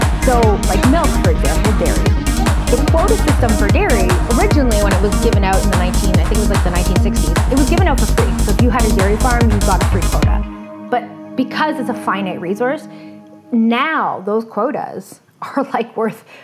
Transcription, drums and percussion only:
0.02 kick, clap, closed hi-hat
0.22 open hi-hat
0.33 closed hi-hat
0.43 kick, closed hi-hat
0.63 open hi-hat
0.73 closed hi-hat
0.84 kick, clap, closed hi-hat
1.04 open hi-hat
1.14 closed hi-hat
1.24 kick, closed hi-hat
1.45 open hi-hat
1.55 closed hi-hat
1.65 kick, clap, closed hi-hat
1.86 open hi-hat
1.96 closed hi-hat
2.06 kick, closed hi-hat
2.27 open hi-hat
2.37 closed hi-hat
2.47 kick, clap, closed hi-hat
2.67 open hi-hat
2.77 closed hi-hat
2.88 kick, closed hi-hat
2.98 clap
3.08 open hi-hat
3.18 closed hi-hat
3.29 kick, clap, closed hi-hat
3.49 open hi-hat
3.59 closed hi-hat
3.69 kick, closed hi-hat
3.90 open hi-hat
4.00 closed hi-hat
4.10 kick, clap, closed hi-hat
4.31 open hi-hat
4.41 closed hi-hat
4.51 kick, closed hi-hat
4.71 open hi-hat
4.82 closed hi-hat
4.92 kick, clap, closed hi-hat
5.12 open hi-hat
5.22 closed hi-hat
5.33 kick, closed hi-hat
5.53 open hi-hat
5.63 closed hi-hat
5.73 kick, clap, closed hi-hat
5.94 open hi-hat
6.04 closed hi-hat
6.14 kick, closed hi-hat
6.24 clap
6.35 open hi-hat
6.45 closed hi-hat
6.55 kick, clap, closed hi-hat
6.75 open hi-hat
6.86 closed hi-hat
6.96 kick, closed hi-hat
7.16 open hi-hat
7.26 closed hi-hat
7.37 kick, clap, closed hi-hat
7.57 open hi-hat
7.67 closed hi-hat
7.78 kick, closed hi-hat
7.98 open hi-hat
8.08 closed hi-hat
8.18 kick, clap, closed hi-hat
8.39 open hi-hat
8.49 closed hi-hat
8.59 kick, closed hi-hat
8.80 open hi-hat
8.90 closed hi-hat
9.00 kick, clap, closed hi-hat
9.20 open hi-hat
9.31 closed hi-hat
9.41 kick, closed hi-hat
9.51 clap
9.61 open hi-hat
9.71 closed hi-hat
9.82 kick, clap, closed hi-hat
10.02 open hi-hat
10.12 closed hi-hat
10.22 kick

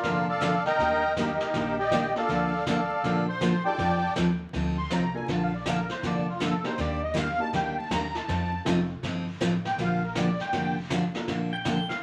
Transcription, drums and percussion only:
0.03 brush sweep, kick, snare
0.41 kick, snare, hi-hat pedal
0.65 snare
0.79 brush sweep, kick, snare
1.16 kick, snare, hi-hat pedal
1.40 snare
1.54 brush sweep, kick, snare
1.91 kick, snare, hi-hat pedal
2.16 snare
2.29 brush sweep, kick, snare
2.66 kick, snare, hi-hat pedal
3.04 brush sweep, kick, snare
3.41 kick, snare, hi-hat pedal
3.78 brush sweep, kick, snare
4.16 kick, snare, hi-hat pedal
4.53 brush sweep, kick, snare
4.90 kick, snare, hi-hat pedal
5.28 brush sweep, kick, snare
5.66 kick, snare, hi-hat pedal
5.89 snare
6.03 brush sweep, kick, snare
6.40 kick, snare, hi-hat pedal
6.64 snare
6.78 brush sweep, kick, snare
7.16 kick, snare, hi-hat pedal
7.53 brush sweep, kick, snare
7.91 kick, snare, hi-hat pedal
8.15 snare
8.28 brush sweep, kick, snare
8.66 kick, snare, hi-hat pedal
9.03 brush sweep, kick, snare
9.41 kick, snare, hi-hat pedal
9.65 snare
9.78 brush sweep, kick, snare
10.15 kick, snare, hi-hat pedal
10.40 snare
10.53 brush sweep, kick, snare
10.90 kick, snare, hi-hat pedal
11.15 snare
11.28 brush sweep, kick, snare
11.65 kick, snare, hi-hat pedal
11.89 snare

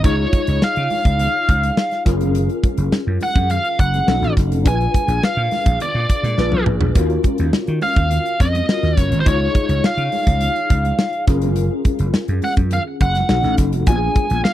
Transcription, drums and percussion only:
0.04 kick, closed hi-hat, low conga
0.33 kick, closed hi-hat, high conga
0.47 closed hi-hat
0.62 snare
0.76 closed hi-hat
0.90 open hi-hat, muted conga, high conga
1.05 kick, closed hi-hat
1.19 closed hi-hat, muted conga, low conga
1.48 kick, closed hi-hat, muted conga
1.63 closed hi-hat, high conga
1.77 snare, muted conga
1.91 snare, closed hi-hat
2.05 kick, snare, closed hi-hat, muted conga
2.21 closed hi-hat, high conga, low conga
2.35 closed hi-hat, muted conga, low conga
2.49 closed hi-hat
2.63 kick, closed hi-hat, muted conga, high conga
2.78 closed hi-hat
2.92 snare
3.20 open hi-hat, high conga
3.35 kick, closed hi-hat
3.50 closed hi-hat, muted conga, low conga
3.64 closed hi-hat
3.79 kick, closed hi-hat, muted conga
3.94 closed hi-hat, high conga
4.08 snare
4.22 snare, closed hi-hat
4.37 kick, snare, closed hi-hat, muted conga
4.52 closed hi-hat, high conga, low conga
4.66 kick, closed hi-hat, muted conga, low conga
4.81 closed hi-hat
4.94 kick, closed hi-hat, high conga
5.08 closed hi-hat
5.23 snare
5.51 snare, open hi-hat, muted conga, high conga
5.66 kick, closed hi-hat
5.80 closed hi-hat, muted conga, low conga
6.10 kick, closed hi-hat
6.24 snare, closed hi-hat, high conga
6.38 snare, muted conga
6.52 high tom
6.66 mid tom
6.81 floor tom, high conga, low conga
6.95 kick, closed hi-hat, muted conga, low conga
7.10 closed hi-hat
7.23 kick, closed hi-hat, muted conga, high conga
7.38 closed hi-hat
7.53 snare
7.67 closed hi-hat
7.81 open hi-hat, muted conga, high conga
7.96 kick, closed hi-hat
8.10 closed hi-hat, muted conga, low conga
8.26 closed hi-hat
8.40 kick, closed hi-hat, muted conga
8.54 closed hi-hat, high conga
8.69 snare, muted conga
8.83 snare, closed hi-hat
8.97 kick, snare, closed hi-hat
9.12 closed hi-hat, high conga, low conga
9.26 kick, closed hi-hat, low conga
9.55 kick, closed hi-hat, high conga
9.69 closed hi-hat
9.84 snare
9.98 closed hi-hat
10.12 open hi-hat, muted conga, high conga
10.27 kick, closed hi-hat
10.41 closed hi-hat, low conga
10.56 closed hi-hat
10.70 kick, closed hi-hat
10.85 closed hi-hat, high conga
10.99 snare, muted conga
11.13 closed hi-hat
11.27 kick, snare, closed hi-hat
11.42 closed hi-hat, high conga, low conga
11.56 closed hi-hat, muted conga, low conga
11.85 kick, closed hi-hat, high conga
11.99 closed hi-hat
12.14 snare
12.28 closed hi-hat
12.42 open hi-hat, muted conga, high conga
12.57 kick, closed hi-hat
12.71 closed hi-hat, low conga
13.00 kick, closed hi-hat, muted conga
13.15 snare, closed hi-hat, high conga
13.29 snare
13.43 snare, closed hi-hat
13.58 kick, snare, closed hi-hat, muted conga
13.73 closed hi-hat, high conga, low conga
13.86 kick, closed hi-hat, muted conga, low conga
14.15 kick, closed hi-hat, muted conga, high conga
14.30 closed hi-hat
14.45 snare

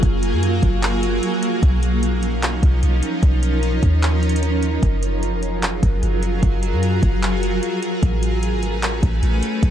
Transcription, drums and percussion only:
0.03 kick, closed hi-hat
0.23 closed hi-hat
0.43 closed hi-hat
0.63 kick, closed hi-hat
0.83 clap, closed hi-hat
1.03 closed hi-hat
1.23 closed hi-hat
1.43 closed hi-hat
1.63 kick, closed hi-hat
1.83 closed hi-hat
2.03 closed hi-hat
2.23 closed hi-hat
2.43 clap, closed hi-hat
2.63 kick, closed hi-hat
2.83 closed hi-hat
3.03 closed hi-hat
3.23 kick, closed hi-hat
3.43 closed hi-hat
3.63 closed hi-hat
3.83 kick, closed hi-hat
4.03 clap, closed hi-hat
4.23 closed hi-hat
4.29 closed hi-hat
4.36 closed hi-hat
4.43 closed hi-hat
4.63 closed hi-hat
4.83 kick, closed hi-hat
5.03 closed hi-hat
5.23 closed hi-hat
5.43 closed hi-hat
5.63 clap, closed hi-hat
5.83 kick, closed hi-hat
6.03 closed hi-hat
6.23 closed hi-hat
6.43 kick, closed hi-hat
6.63 closed hi-hat
6.83 closed hi-hat
7.03 kick, closed hi-hat
7.23 clap, closed hi-hat
7.43 closed hi-hat
7.63 closed hi-hat
7.83 closed hi-hat
8.03 kick, closed hi-hat
8.23 closed hi-hat
8.43 closed hi-hat
8.63 closed hi-hat
8.83 clap, closed hi-hat
9.03 kick, closed hi-hat
9.23 closed hi-hat
9.43 closed hi-hat
9.63 kick, closed hi-hat

